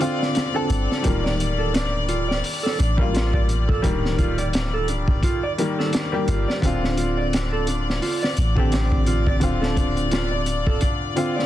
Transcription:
Already playing: F4 D5
0.00 D3 C4 F4, closed hi-hat
0.19 D5, snare
0.35 snare, closed hi-hat
0.54 D3 C4 A4
0.70 G1 D4, closed hi-hat
0.92 snare
1.02 D1 D#3 G3 A#3 F4, kick, closed hi-hat
1.24 D5, snare
1.40 closed hi-hat
1.58 A4
1.74 D4, snare, closed hi-hat
2.09 F4, closed hi-hat
2.29 D5, snare
2.44 open hi-hat
2.63 A4, snare
2.79 A1 D4, closed hi-hat
2.97 G3 A#3 F4, kick
3.14 F4, snare, closed hi-hat
3.33 D5, kick
3.49 closed hi-hat
3.68 A4, kick
3.82 D1 D#3 G3 A#3 D4, kick, closed hi-hat
4.05 snare
4.18 F4, kick, closed hi-hat
4.38 D5, closed hi-hat
4.53 snare, closed hi-hat
4.74 A4
4.88 D4, closed hi-hat
5.08 kick
5.23 F4, kick, closed hi-hat
5.43 D5
5.58 D#3 G3 A#3, closed hi-hat
5.79 A4, snare
5.93 D4, snare, closed hi-hat
6.12 G3 A#3 G4
6.28 G1 F4, closed hi-hat
6.48 D5, snare
6.62 D1 D3 C4 D4 F4 D5, kick, closed hi-hat
6.84 snare
6.97 F4, closed hi-hat
7.17 D5
7.33 snare, closed hi-hat
7.53 A4
7.67 D4, closed hi-hat
7.90 snare
8.02 F4, open hi-hat
8.23 D5, snare
8.37 A1, closed hi-hat
8.55 D3 C4 G4 A4, kick
8.72 D4, snare, closed hi-hat
8.92 kick
9.06 F4, closed hi-hat
9.27 D5, kick
9.40 D1 D3 C4 F4, kick, closed hi-hat
9.61 A4, snare
9.77 D4, kick, closed hi-hat
9.97 closed hi-hat
10.11 F4, snare, closed hi-hat
10.31 D5
10.46 closed hi-hat
10.67 A4, kick
10.81 D4, kick, closed hi-hat
11.16 D3 C4 F4, closed hi-hat
11.36 D5, snare

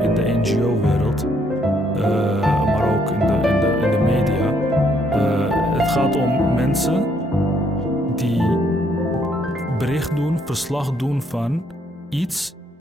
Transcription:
Already playing: D#5
0.04 A1
0.45 A3 C4 G4
0.84 D2
1.22 C4 D4 F#4
1.50 C5
1.63 G2 E5
2.04 G3 A#3 F4 F5
2.43 D2 A5
2.68 E5
2.80 G3 A#3 F4 F5
3.21 C2 E3 E5
3.44 D5
3.62 A#3 C4 E4
3.83 C5
4.01 G1
4.39 A#3 C4 E4
4.61 C5
4.72 E5
4.76 D2
5.12 G3 C4 D4 F5
5.51 A5
5.55 A1
5.80 F5
5.96 G3 C4 D4
6.23 E5
6.39 C2 E3
6.83 A#3 C4 E4
7.32 G1 G2
7.84 A#3 C4 E4
8.36 F2 A5
8.40 E3
8.45 A3 G4
8.98 C5
9.05 E5
9.14 G5
9.22 C6
9.32 E6
9.44 G6
9.55 C7

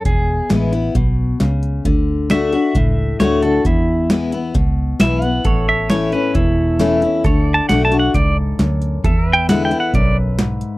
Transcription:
0.05 E1 E2 G#4, kick, closed hi-hat
0.49 A1 E3 G#3 B3 E4, snare, closed hi-hat
0.72 B3 E4, closed hi-hat
0.95 B1 B2, kick, closed hi-hat
1.40 C#2 C#3, snare, closed hi-hat
1.63 closed hi-hat
1.85 D2 D3, kick, closed hi-hat
2.30 D3 A3 D4 F#4 E5, snare, closed hi-hat
2.52 D4 F#4, closed hi-hat
2.75 C#2 A2, kick, closed hi-hat
3.20 D2 D3 A3 D4 F#4 C#5, snare, closed hi-hat
3.42 D4 F#4 A4, closed hi-hat
3.65 E2 E4, kick, closed hi-hat
4.10 E3 G#3 B3 E4, snare, closed hi-hat
4.32 B3 E4, closed hi-hat
4.54 C#2 B2, kick, closed hi-hat
4.99 B1 E3 G#3 B3 E4 E5, snare, closed hi-hat
5.22 B3 E4 F#5, closed hi-hat
5.44 A1 A2 A4 C#5, kick, closed hi-hat
5.69 E5
5.90 E3 A3 C#4 E4 C#5, snare, closed hi-hat
6.12 C#4 E4 B4, closed hi-hat
6.35 E1 E2 E4, kick, closed hi-hat
6.79 E3 A3 C#4 E4, snare, closed hi-hat
7.02 C#4 E4, closed hi-hat
7.24 D2 D3 A4 C#5, kick, closed hi-hat
7.46 D5
7.54 A5
7.69 B1 D3 A3 D4 F#4 F#5, snare, closed hi-hat
7.85 A5
7.92 D4 F#4, closed hi-hat
7.99 F#5
8.14 C#2 G#2 D5, kick, closed hi-hat
8.59 D2 F#2, snare, closed hi-hat
8.82 closed hi-hat
9.04 E2 A4 E5, kick, closed hi-hat
9.29 B4 G5
9.49 D3 G#3 B3 E4 F#5, snare, closed hi-hat
9.65 G5
9.71 B3 E4, closed hi-hat
9.80 F#5
9.94 B1 F#2 D5, kick, closed hi-hat
10.39 G#2, snare, closed hi-hat
10.61 closed hi-hat

